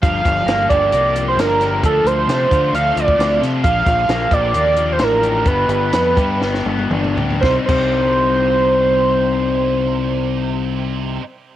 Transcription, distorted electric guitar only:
X:1
M:4/4
L:1/8
Q:1/4=128
K:Cdor
V:1 name="Distorted electric guitar" clef=bass
[G,,D,G,B,D]3 [G,,D,G,B,D]3 [G,,D,G,B,D]2 | [D,F,A,D]3 [D,F,A,D]3 [D,F,A,D]2 | [B,,D,F,B,D]3 [B,,D,F,B,D]3 [B,,D,F,B,D]2 | [G,,D,G,=B,D]3 [G,,D,G,B,D]3 [G,,D,G,B,D]2 |
[C,G,CE] [C,G,CE]6- [C,G,CE]- | [C,G,CE]8 |]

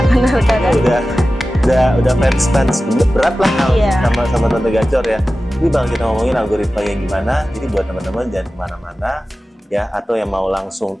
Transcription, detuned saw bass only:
X:1
M:4/4
L:1/16
Q:"Swing 16ths" 1/4=132
K:Cdor
V:1 name="Detuned saw bass" clef=bass
B,,,6 B,,, z6 z B,,,2 | B,,,6 B,,, z3 F,,, z4 z | C,,6 C,, z6 z B,,,2 | C,,6 C,, z4 z G,,,2 E,, C,, |
C,,6 C,, z6 z B,,,2 | C,,6 C,, z4 E,, z2 C,, z |]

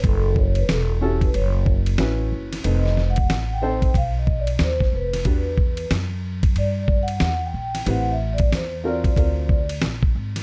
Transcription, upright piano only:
X:1
M:4/4
L:1/8
Q:"Swing 16ths" 1/4=92
K:Edor
V:1 name="Upright piano"
z3 [CEFA] z2 [CEFB]2 | [=C_EAB] z2 [CEA=c] z4 | [DFGB] z6 z | [=CEGB] z2 [C=F^F_B] [C^EF^A] z3 |]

